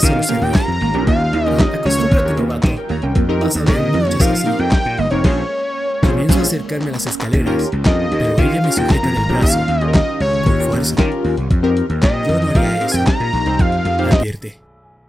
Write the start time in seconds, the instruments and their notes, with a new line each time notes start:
Already playing: string machine D#3 C#4 F4 G4
0.03 slap bass D#3, analog polysynth C#4 F4 G4 A#4, analog synth lead F5, kick, closed hi-hat
0.28 clean electric guitar A#3, analog polysynth C#4 F4 G4 A#4, closed hi-hat
0.42 slap bass D#2, analog synth lead G5, closed hi-hat
0.54 analog synth lead A#5, muted clean electric guitar stroke, kick, snare, clap, closed hi-hat
0.68 slap bass F2, closed hi-hat
0.80 slap bass G#1, clean electric guitar A#3, open hi-hat
0.94 slap bass A#1, analog polysynth C#4 F4 G4 A#4, clean electric guitar C#4, closed hi-hat
1.07 slap bass D#2, clean electric guitar A#3, analog synth lead F5, kick, closed hi-hat
1.33 slap bass D#2, clean electric guitar D#4, closed hi-hat
1.46 analog polysynth C#4 F4 G4 A#4, analog synth lead D#5, muted clean electric guitar stroke, closed hi-hat
1.59 analog synth lead D#5, muted clean electric guitar stroke, kick, snare, clap, closed hi-hat
1.85 slap bass C#2, clean electric guitar C#4, analog synth lead C#5, closed hi-hat
1.98 clean electric guitar A#3, closed hi-hat
2.11 slap bass D#2, kick, closed hi-hat
2.25 analog polysynth C#4 F4 G4 A#4
2.37 slap bass D#2, clean electric guitar A#3, closed hi-hat
2.50 closed hi-hat
2.63 slap bass D#3, muted clean electric guitar stroke, kick, snare, clap, closed hi-hat
2.77 analog polysynth A#4 G5, closed hi-hat
2.89 slap bass D#2, clean electric guitar A#3, analog polysynth C#5 A#5, open hi-hat
3.02 slap bass C2, clean electric guitar C#4, analog polysynth A#4 G5, closed hi-hat
3.15 slap bass F2, string machine F3 D#4 G4 A#4, clean electric guitar A#3, kick, closed hi-hat
3.29 analog polysynth C4 D#4 G4 A#4
3.41 clean electric guitar D#4, closed hi-hat
3.54 slap bass D#2, muted clean electric guitar stroke, closed hi-hat
3.67 slap bass A#2, analog polysynth C4 D#4 G4 A#4, analog synth lead D#5, muted clean electric guitar stroke, kick, snare, clap, closed hi-hat
3.94 slap bass F2, clean electric guitar C4, closed hi-hat
4.06 clean electric guitar A#3, analog synth lead C#5, closed hi-hat
4.20 slap bass F3, analog polysynth C4 D#4 G4 A#4, analog synth lead F5, kick, closed hi-hat
4.46 clean electric guitar A#3, analog polysynth C4 D#4 G4 A#4, closed hi-hat
4.59 slap bass F2, analog synth lead G5, closed hi-hat
4.71 kick, snare, clap, closed hi-hat
4.85 slap bass A#2, closed hi-hat
4.97 slap bass G1, clean electric guitar A#3, analog synth lead D#5, open hi-hat
5.11 slap bass F1, clean electric guitar C4, analog polysynth C4 D#4 G4 A#4, analog synth lead C#5, closed hi-hat
5.24 slap bass A#1, string machine G#3 A#3 C#4, analog polysynth C#4 F4 G#4 C5, kick, snare, crash
6.03 slap bass A#1, analog polysynth C#4 F4 G#4 C5, kick, snare
6.29 slap bass A#1, analog polysynth C#4 F4 G#4 C5, kick, snare, crash
6.82 clap
6.95 clap
7.08 clap
7.21 clap
7.33 slap bass D#2, string machine D#3 C#4 F4 G4, kick, closed hi-hat
7.46 analog polysynth C#4 F4 G4 A#4
7.59 closed hi-hat
7.72 slap bass C#2, closed hi-hat
7.85 slap bass F2, analog polysynth C#4 F4 G4 A#4, analog synth lead D#5, kick, snare, clap, closed hi-hat
8.11 slap bass D#2, closed hi-hat
8.25 closed hi-hat
8.38 slap bass D#3, analog polysynth C#4 F4 G4 C#5, analog synth lead F5, kick, closed hi-hat
8.64 analog polysynth C#4 F4 G4 A#4, closed hi-hat
8.77 slap bass D#2, analog synth lead G5, closed hi-hat
8.89 analog synth lead A#5, kick, snare, clap, closed hi-hat
9.03 slap bass F2, closed hi-hat
9.16 slap bass G#1, open hi-hat
9.29 slap bass A#1, analog polysynth C#4 F4 G4 A#4, closed hi-hat
9.42 slap bass D#2, analog synth lead F5, kick, closed hi-hat
9.68 slap bass D#2, closed hi-hat
9.81 analog polysynth C#4 F4 G4 G#4, closed hi-hat
9.88 analog polysynth A#4
9.94 analog synth lead D#5, kick, snare, clap, closed hi-hat
10.20 slap bass C#2, analog synth lead C#5, closed hi-hat
10.33 closed hi-hat
10.46 slap bass D#2, kick, closed hi-hat
10.59 analog polysynth C#4 F4 G4 A#4
10.72 slap bass D#2, closed hi-hat
10.85 closed hi-hat
10.98 slap bass D#3, analog polysynth C#4 F4 G4 A#4, kick, snare, clap, closed hi-hat
11.12 closed hi-hat
11.24 slap bass D#2, open hi-hat
11.37 slap bass C2, closed hi-hat
11.50 slap bass F2, string machine F3 D#4 G4 A#4, kick, closed hi-hat
11.63 analog polysynth C4 D#4 G4 A#4
11.77 closed hi-hat
11.90 slap bass D#2, closed hi-hat
12.02 slap bass A#2, analog polysynth C4 D#4 G4 A#4, analog synth lead D#5, kick, snare, clap, closed hi-hat
12.29 slap bass F2, closed hi-hat
12.42 closed hi-hat
12.55 slap bass F3, analog polysynth C4 D#4 G4 A#4, analog synth lead F5, kick, closed hi-hat
12.81 analog polysynth C4 D#4 G4 A#4, closed hi-hat
12.92 slap bass F2, analog synth lead G5 G#5, closed hi-hat
13.07 analog synth lead A#5, kick, snare, clap, closed hi-hat
13.20 slap bass A#2, closed hi-hat
13.33 slap bass A#1, open hi-hat
13.46 slap bass C2, analog polysynth C4 D#4 G4 C5, closed hi-hat
13.59 slap bass F2, analog synth lead F5, kick, closed hi-hat
13.72 closed hi-hat
13.85 slap bass F2, closed hi-hat
13.99 analog polysynth C4 D#4 G4 C5, closed hi-hat
14.12 analog synth lead D#5, kick, snare, clap, closed hi-hat